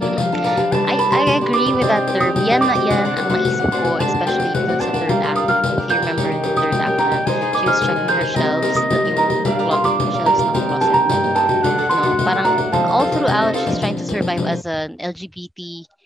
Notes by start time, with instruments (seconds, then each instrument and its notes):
Already playing: nylon-string guitar A#3 D4 F4 A4, cavaquinho A#4 D5 F5 A5, clarinet D5
0.02 pandeiro
0.17 nylon-string guitar F3, clarinet F5, pandeiro
0.32 nylon-string guitar D4 F4 A4, cavaquinho D5 F5 A5, pandeiro
0.44 cavaquinho A#4 D5 F5 A5, pandeiro
0.57 nylon-string guitar D4 G4 B4, cavaquinho D5 F5 A5, pandeiro
0.72 nylon-string guitar G3, cavaquinho D4 G4 B4 D5, clarinet A5, pandeiro
0.86 cavaquinho D4 G4 B4 D5, pandeiro
0.99 cavaquinho D4 G4 B4 D5, celesta B5, pandeiro
1.12 nylon-string guitar D4 G4 B4, cavaquinho D4 G4 B4 D5, celesta C6, pandeiro
1.27 nylon-string guitar D3, pandeiro
1.41 nylon-string guitar D4 G4 B4, cavaquinho G4 B4 D5, pandeiro
1.53 cavaquinho D4 G4 B4 D5, celesta D6, pandeiro
1.66 cavaquinho G4 B4 D5, pandeiro
1.81 nylon-string guitar C4 D#4 G4 D5, cavaquinho D4 G4 C5 D#5, clarinet G5, pandeiro
1.96 pandeiro
2.08 cavaquinho G4 C5 D#5, pandeiro
2.21 nylon-string guitar D#4 G4 D5, celesta D#6, pandeiro
2.35 nylon-string guitar G3, clarinet G5, pandeiro
2.50 nylon-string guitar D#4 G4 D5, cavaquinho G4 C5 D#5, pandeiro
2.61 cavaquinho D4 G4 C5 D#5, celesta D6, pandeiro
2.75 nylon-string guitar A3 C4 F#4, cavaquinho G4 C5 D#5, pandeiro
2.90 nylon-string guitar D3, cavaquinho D4 C5 D5 F#5, clarinet F#5, pandeiro
3.05 cavaquinho D4 C5 D5 F#5, pandeiro
3.17 cavaquinho D4 C5 D5 F#5, pandeiro
3.30 nylon-string guitar A3 C4 F#4, cavaquinho D4 C5 D5 F#5, pandeiro
3.45 nylon-string guitar A2, pandeiro
3.59 cavaquinho C5 D5 F#5, pandeiro
3.71 nylon-string guitar A3 C4 F#4, cavaquinho D4 C5 D5 F#5, pandeiro
3.85 cavaquinho C5 D5 F#5, pandeiro
3.99 nylon-string guitar D3, cavaquinho D4 C5 D5 F#5, clarinet A5, pandeiro
4.14 pandeiro
4.26 nylon-string guitar A3 C4 F#4, cavaquinho D4 C5 D5 F#5, clarinet G5, pandeiro
4.40 pandeiro
4.54 nylon-string guitar A2 A3 C4 F#4, clarinet F#5, pandeiro
4.68 nylon-string guitar A3 C4 F#4, cavaquinho C5 D5 F#5, pandeiro
4.80 cavaquinho D4 C5 D5 F#5, clarinet A5, pandeiro
4.93 nylon-string guitar D4 F4 A#4, cavaquinho C5 D5 F#5, pandeiro
5.09 nylon-string guitar G3, cavaquinho F4 A#4 D5 G5, clarinet F5, pandeiro
5.24 cavaquinho F4 A#4 D5 G5, pandeiro
5.36 cavaquinho F4 A#4 D5 G5, celesta D#6, pandeiro
5.48 nylon-string guitar D4 F4 A#4, cavaquinho F4 A#4 D5 G5, celesta F6, pandeiro
5.63 nylon-string guitar D3, pandeiro
5.77 cavaquinho A#4 D5 G5, pandeiro
5.89 nylon-string guitar D4 F4 A#4, cavaquinho F4 A#4 D5 G5, celesta G6, pandeiro
6.02 cavaquinho A#4 D5 G5, pandeiro
6.18 nylon-string guitar D#3 C#4 G4 A#4, cavaquinho D#4 G4 C#5 D#5, clarinet G5, pandeiro
6.32 pandeiro
6.44 nylon-string guitar C#4 G4 A#4, cavaquinho D#4 G4 C#5 D#5, pandeiro
6.57 celesta D#6, pandeiro
6.72 nylon-string guitar A#2, pandeiro
6.86 nylon-string guitar C#4 G4 A#4, cavaquinho G4 C#5 D#5, pandeiro
6.98 nylon-string guitar C#4 G4 A#4, cavaquinho D#4 G4 C#5 D#5, celesta A#5, pandeiro
7.12 cavaquinho G4 C#5 D#5, pandeiro
7.26 nylon-string guitar G#3 D#4 G#4 C5, cavaquinho D#4 G#4 C5 D#5, clarinet G#5, pandeiro
7.41 cavaquinho D#4 G#4 C5 D#5, pandeiro
7.53 cavaquinho D#4 C5 D#5, celesta D6, pandeiro
7.66 nylon-string guitar D#4 G#4 C5, cavaquinho D#4 G#4 C5 D#5, celesta F6, pandeiro
7.81 nylon-string guitar D#3, pandeiro
7.96 cavaquinho G#4 C5 D#5, pandeiro
8.08 nylon-string guitar D#4 G#4 C5, cavaquinho D#4 G#4 C5 D#5, celesta G6, pandeiro
8.21 cavaquinho G#4 C5 D#5, pandeiro
8.36 nylon-string guitar C3 A#3 D#4 G4, cavaquinho A#4 C5 D#5, clarinet D#5, pandeiro
8.51 pandeiro
8.62 nylon-string guitar A#3 D#4 G4, cavaquinho A#4 C5 D#5, pandeiro
8.75 celesta D#6, pandeiro
8.90 nylon-string guitar G3 A#3 D#4 G4, pandeiro
9.05 nylon-string guitar A#3 D#4 G4, cavaquinho C5 D#5, pandeiro
9.17 cavaquinho A#4 C5 D#5, celesta A#5, pandeiro
9.29 cavaquinho C5 D#5, pandeiro
9.45 nylon-string guitar A#2 G3 D4 F4, cavaquinho G4 A#4 D5 F5, clarinet F5, pandeiro
9.59 cavaquinho G4 A#4 D5 F5, pandeiro
9.71 cavaquinho G4 A#4 D5 F5, celesta C6, pandeiro
9.84 nylon-string guitar G3 D4 F4, cavaquinho G4 A#4 D5 F5, celesta D6, pandeiro
10.00 nylon-string guitar A#2, pandeiro
10.14 cavaquinho A#4 D5 F5, pandeiro
10.25 nylon-string guitar G3 D4 F4, cavaquinho G4 A#4 D5 F5, celesta A#5, pandeiro
10.39 cavaquinho A#4 D5 F5, pandeiro
10.53 nylon-string guitar C3 A#3 D#4 G4, cavaquinho A#4 C5 D#5, clarinet G5, pandeiro
10.69 pandeiro
10.81 nylon-string guitar A#3 D#4 G4, cavaquinho A#4 C5 D#5, celesta A5, pandeiro
10.93 celesta A#5, pandeiro
11.09 nylon-string guitar G2 A#3 D#4 G4, pandeiro
11.23 nylon-string guitar A#3 D#4 G4, cavaquinho C5 D#5, pandeiro
11.35 cavaquinho A#4 C5 D#5, celesta A5, pandeiro
11.48 nylon-string guitar A3 D4 F#4, cavaquinho C5 D#5, pandeiro
11.63 nylon-string guitar D3, cavaquinho D4 A4 D5 F#5, clarinet F#5, pandeiro
11.78 cavaquinho D4 A4 D5 F#5, pandeiro
11.89 cavaquinho D4 A4 D5 F#5, celesta C6, pandeiro
12.02 nylon-string guitar A3 D4 F#4, cavaquinho D4 A4 D5 F#5, pandeiro
12.18 nylon-string guitar A2, pandeiro
12.32 cavaquinho A4 D5 F#5, pandeiro
12.44 nylon-string guitar A3 D4 F#4, cavaquinho D4 A4 D5 F#5, celesta A#5, pandeiro
12.57 cavaquinho A4 D5 F#5, pandeiro
12.72 nylon-string guitar F3 C4 D#4 A4, cavaquinho F4 A4 C5 D#5, clarinet F5, celesta A5, pandeiro
12.87 pandeiro
12.98 nylon-string guitar C4 D#4 A4, cavaquinho F4 A4 C5 D#5, pandeiro
13.12 pandeiro
13.27 nylon-string guitar C3, clarinet D#5, pandeiro
13.41 nylon-string guitar C4 D#4 A4, cavaquinho A4 C5 D#5, pandeiro
13.54 cavaquinho F4 A4 C5 D#5, clarinet F5, pandeiro
13.66 nylon-string guitar F3 C4 D4, cavaquinho A4 C5 D#5, pandeiro
13.82 nylon-string guitar A#2, pandeiro
13.97 pandeiro
14.09 pandeiro
14.21 nylon-string guitar F3 C4 D4, pandeiro
14.36 nylon-string guitar F3, pandeiro
14.52 pandeiro